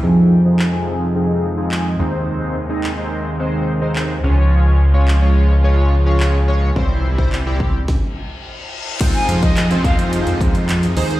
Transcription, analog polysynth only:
X:1
M:4/4
L:1/16
Q:1/4=107
K:Fm
V:1 name="Analog polysynth"
[F,CEA]2 z [F,CEA] z [F,CEA]2 z [F,CEA]2 z [F,CEA]2 z [A,CEc]2- | [A,CEc]2 z [A,CEe] z [A,CEc]2 z [A,CEc]2 z [A,CEc]2 z [A,DFd]2- | [A,DFd]2 z [A,DFd] z [A,DFd]2 z [A,DFd]2 z [A,DFd]2 z [A,DFd] z | [G,C=Ec]2 z [G,CEc] z [G,CEG]2 z8 z |
[A,CEFc]4 z [A,CEFc] [A,CEFc]6 z2 [EAc]2 |]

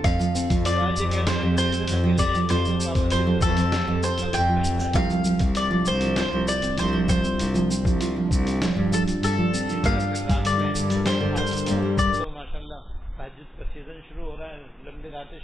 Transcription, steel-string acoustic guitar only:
X:1
M:4/4
L:1/16
Q:1/4=98
K:F
V:1 name="Steel-string acoustic guitar" clef=bass
z F, C F, F F, z C F, F, F, C2 F, C F, | F F, z C F, F, F, C2 F, C F, F F, z C | F, F, F, C2 F, C F, F F, z C F, F, F, C- | C F, C F, F F, z C F, F, F, C2 F, C F, |
B, G,2 G, D, D, D, G,2 D, G, D, B, G,2 G, |]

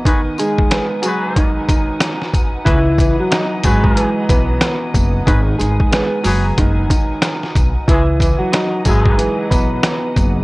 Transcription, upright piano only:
X:1
M:4/4
L:1/8
Q:"Swing 16ths" 1/4=92
K:C#m
V:1 name="Upright piano" clef=bass
D, D, B, F, D, D,3 | E, E, D F, E, E,3 | D, D, B, F, D, D,3 | E, E, D F, E, E,3 |]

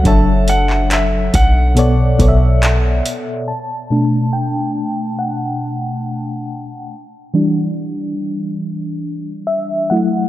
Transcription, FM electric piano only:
X:1
M:4/4
L:1/8
Q:1/4=70
K:Bm
V:1 name="FM electric piano"
[F,DAce]3 z [B,,B,Acd] [B,,B,Acde]2 z | a2 g2 f3 z | z6 e f |]
V:2 name="FM electric piano"
z8 | z [B,,A,D]6- [B,,A,D] | z [E,G,D]6 [F,A,E] |]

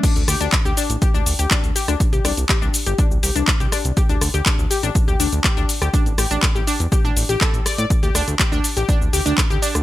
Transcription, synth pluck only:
X:1
M:4/4
L:1/16
Q:1/4=122
K:Cmix
V:1 name="Synth pluck"
D z G D z G D z G D z G D z G D | z G D z G D z G D z G D z G D z | G D z G D z G D z G D z G D z G | D z G D z G D z G D z G A z d d |
z G D z G D z G D z G D z G D z |]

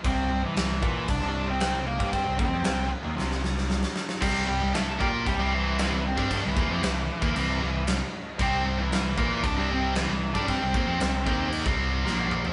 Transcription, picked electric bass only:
X:1
M:4/4
L:1/16
Q:1/4=115
K:Cmix
V:1 name="Picked electric bass" clef=bass
C,,2 C,, C,, C,,2 B,,2 C,, C,,4 C,,2 G,,- | G,, C,, _E,, F,, C,,2 z E,, C,,2 C,,2 C,, z3 | C,,2 C,, C,, C,,2 B,,2 C,, C,,4 C,,2 G,,- | G,, C,, _E,, F,, C,,2 z E,, C,,2 C,,2 C,, z3 |
C,,2 C,, C,, C,,2 B,,2 C,, C,,4 C,,2 G,,- | G,, C,, _E,, F,, C,,2 E,,3 C,,3 B,,,3 F,, |]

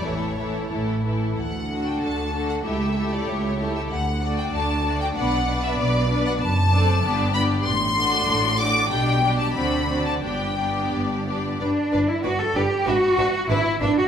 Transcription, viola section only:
X:1
M:2/4
L:1/8
Q:1/4=95
K:D
V:1 name="Viola section"
[E,A,] [E,A,] [E,A,] [E,A,] | z [D,D]2 [D,D] | [A,E] [A,E]2 [A,E] | z [A,D]2 [A,D] |
[B,D] [B,D]2 [B,D] | [K:G] z [CD] [B,D] [B,D] | z [A,D]2 [A,D] | [G,D] [G,D] [CD] [CD] |
[B,D] [B,D]2 [B,D] | D D D D | D D D D |]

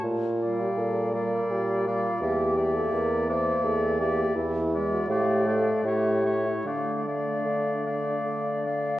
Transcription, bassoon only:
X:1
M:3/4
L:1/8
Q:1/4=82
K:Dm
V:1 name="Bassoon" clef=bass
B,,2 B,,2 B,,2 | E,,2 E,,2 E,,2 | E,,2 A,,2 A,,2 | D,2 D,2 D,2 |]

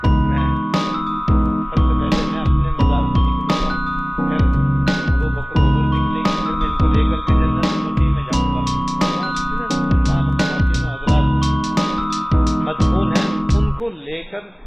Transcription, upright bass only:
X:1
M:4/4
L:1/16
Q:"Swing 16ths" 1/4=87
K:C#dor
V:1 name="Upright bass" clef=bass
C,,3 z6 z B,,,2 z2 C,, z | B,,,3 z6 z C,,2 z2 B,,, z | C,,3 z6 z B,,,2 z2 C,, z | B,,,3 z6 z C,,2 z2 B,,, z |
C,,3 z6 z B,,,2 z2 C,, z |]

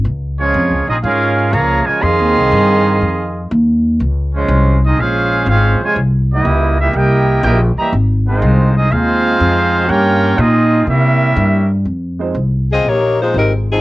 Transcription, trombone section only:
X:1
M:4/4
L:1/8
Q:"Swing" 1/4=122
K:Fm
V:1 name="Trombone section"
z [F,A,D]2 E [A,DF]2 [D,F,B,] [D,F,A,] | [E,CA]6 z2 | z [F,A,D]2 E [A,DF]2 [A,CF] [C,F,A,] | z [G,B,=E]2 [G,B,E] [B,EG]2 [B,EG] [=E,G,B,] |
z [E,A,C]2 [A,CE] [A,CF]4 | [B,DG]2 E2 [G,B,=E]3 z | z8 |]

